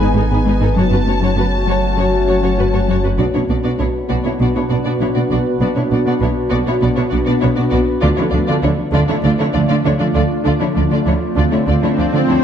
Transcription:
Already playing: G#1 B3 D#4 G#4 B4 G#5
0.00 G#2 G#3 D#4
0.14 G#2 D#4 G#4 A4
0.30 G#2 B3 D#4 B4
0.44 G#2 G#3 D#4 B4
0.60 G#2 D#4 G#4 A4
0.74 F#1 F#2 F#3 A3 C#4 F#4 C#5 A5
0.90 F#2 C#4 F#4 B4
1.05 F#2 A3 F#4 C#5
1.20 F#2 F#3 F#4 C#5
1.35 F#2 A3 F#4
1.39 B4
1.66 F#2 F#3 F#4 C#5
1.97 F#2 F#3 F#4 C#5
2.27 F#2 F#4 C#5
2.42 F#2 F#3 F#4 C#5
2.58 F#2 F#4 B4
2.73 F#2 A3 F#4 C#5
2.88 F#2 F#3 F#4 C#5
3.03 F#2 F#4 B4
3.18 B1 B2 B3 D4 F#4 B4 D5
3.34 B2 B3 D4 E4 C#5
3.49 B1 B2 B3 D4 F#4 D5
3.64 B2 B3 D4 F#4 D5
3.79 B1 B2 B3 D4 E4 C#5
4.09 B1 B2 B3 D4 F#4 D5
4.25 B2 B3 D4 E4 F#4 C#5
4.40 B1 B2 B3 D4 F#4 D5
4.55 B2 B3 D4 E4 F#4 C#5
4.70 B1 B2 B3 D4 F#4 D5
4.85 B2 B3 D4 F#4 D5
5.00 B1 B2 B3 D4 E4 C#5
5.15 B2 B3 D4 F#4 D5
5.30 B1 B2 B3 D4 F#4 D5
5.61 B1 B2 B3 D4 F#4 D5
5.75 B2 B3 D4 E4 C#5
5.91 B1 B2 B3 D4 F#4 D5
6.06 B2 B3 D4 F#4 D5
6.20 B1 B2 B3 D4 E4 C#5
6.50 B1 B2 B3 D4 F#4 D5
6.66 B2 B3 D4 E4 F#4 C#5
6.81 B1 B2 B3 D4 F#4 D5
6.96 B2 B3 D4 E4 F#4 C#5
7.10 B1 B2 B3 D4 F#4 D5
7.26 B2 B3 D4 F#4 D5
7.41 B1 B2 B3 D4 E4 C#5
7.56 B2 B3 D4 F#4 D5
7.71 B1 B2 B3 D4 F#4 D5
8.01 D2 D3 A3 D4 F4 D5
8.17 D3 F3 A3 D4 E4 C#5
8.31 D2 D3 F3 A3 D4 F4 D5
8.47 D3 A3 D4 F4 D5
8.63 D2 D3 F3 A3 D4 E4 C#5
8.92 D2 D3 A3 D4 F4 D5
9.08 D3 A3 D4 E4 C#5
9.24 D2 D3 A3 D4 F4 D5
9.39 D3 A3 D4 E4 C#5
9.53 D2 D3 F3 A3 D4 F4 D5
9.68 D3 A3 D4 F4 D5
9.85 D2 D3 F3 A3 D4 E4 C#5
9.99 D3 F3 A3 D4 F4 D5
10.14 D2 D3 A3 D4 F4 D5
10.44 D2 D3 A3 D4 F4 D5, swell
10.60 D3 F3 A3 D4 E4 C#5
10.75 D2 D3 F3 A3 D4 F4 D5
10.91 D3 A3 D4 F4 D5
11.06 D2 D3 F3 A3 D4 E4 C#5
11.35 D2 D3 A3 D4 F4 D5
11.51 D3 A3 D4 E4 C#5
11.66 D2 D3 A3 D4 F4 D5
11.82 D3 A3 D4 E4 C#5
11.97 D2 D3 F3 A3 D4 F4 D5
12.12 D3 A3 D4 F4 D5
12.28 D2 D3 F3 A3 D4 E4 C#5

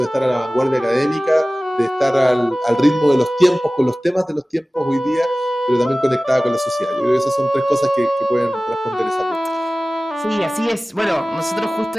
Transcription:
0.05 A4
0.80 G4
1.62 F#4
2.51 B4
4.76 B4
5.86 E5
6.24 D5
7.00 C#5
8.54 A4
8.93 F#4
9.32 E4
10.11 D4
10.99 E4

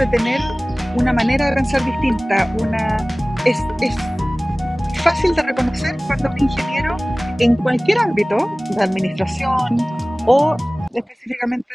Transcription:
Already playing: D#3 F#3 B3 F#4 D#5
0.00 D#2 G#5
0.18 D#5 A#5, snare, clap, closed hi-hat
0.39 D#2 D#4, kick
0.50 cross-stick
0.59 F#2 B3 G#5, closed hi-hat
0.70 D#2, kick
0.78 F#3 F#5, snare, clap, closed hi-hat
0.99 A#1 D#2 F#2 D#3 A#3 D#5, kick, closed hi-hat
1.19 F#3 G#5, closed hi-hat
1.30 D#2, kick
1.39 A#3 F#5, closed hi-hat
1.59 D#2 G#5, kick, closed hi-hat
1.64 closed hi-hat
1.70 closed hi-hat
1.74 clap, closed hi-hat
1.79 D#5 A#5, snare
1.99 D#2 D#4, kick
2.10 cross-stick
2.19 A#3 F#5, closed hi-hat
2.38 D#2 F#3, kick, snare, clap, closed hi-hat
2.59 A#1 F#2 D#3 D#5, closed hi-hat
2.79 F#3 G#5, closed hi-hat
2.89 D#2, kick, closed hi-hat
2.99 A#3 F#5, closed hi-hat
3.09 snare
3.19 A#2 G#5, kick, closed hi-hat
3.38 D#3 D#5 A#5, snare, clap, closed hi-hat
3.59 D#2 D#4, kick
3.70 cross-stick
3.79 F#3 A#3 G#5, closed hi-hat
3.86 D#2, kick, closed hi-hat
3.92 closed hi-hat
3.98 F#3 F#5, snare, clap, closed hi-hat
4.09 F#2
4.19 B1 D#2 F#2 D#3 B3 F#4 D#5 B5, kick, closed hi-hat
4.39 F#3 G#5, closed hi-hat
4.49 D#2, kick
4.59 B3 F#5, closed hi-hat
4.79 D#2 G#5, kick, closed hi-hat
4.84 closed hi-hat
4.90 closed hi-hat
4.94 clap, closed hi-hat
4.99 D#5 A#5, snare, closed hi-hat
5.19 D#2 D#4, kick
5.30 cross-stick
5.39 B3 F#5, closed hi-hat
5.58 D#2 F#3, kick, snare, clap, closed hi-hat
5.79 B1 F#2 D#3 D#5, closed hi-hat
5.99 F#3 G#5, open hi-hat
6.09 A#2, kick
6.19 B3 F#5, closed hi-hat
6.30 E2
6.39 D#2 G#5, kick, closed hi-hat
6.58 D#5 A#5, snare, clap, closed hi-hat
6.79 D#2 D#4, kick
6.90 cross-stick
6.99 F#2 B3 G#5, closed hi-hat
7.10 D#2, kick
7.18 F#3 F#5, snare, clap, closed hi-hat
7.39 D#2 D#3 A#3 F#4 D#5, closed hi-hat
7.59 D#3 F#3 G#5
7.79 A#3 F#5, closed hi-hat
7.99 G#5, closed hi-hat
8.19 D#5 A#5, closed hi-hat
8.39 D#4, closed hi-hat
8.59 A#3 F#5, closed hi-hat
8.66 closed hi-hat
8.72 closed hi-hat
8.79 F#3, closed hi-hat
8.86 closed hi-hat
8.92 closed hi-hat
8.99 D#3 D#5, closed hi-hat
9.19 D#2 F#3 G#5
9.39 A#3 F#5, closed hi-hat
9.59 A#2 G#5, closed hi-hat
9.78 D#3 D#5 A#5, closed hi-hat
9.99 D#2 D#4, closed hi-hat
10.19 A#3 G#5, closed hi-hat
10.30 F#3
10.39 A#2 F#3 F#5, closed hi-hat
10.59 D#2 D#3 B5, closed hi-hat
10.79 D#2 F#3 G#5

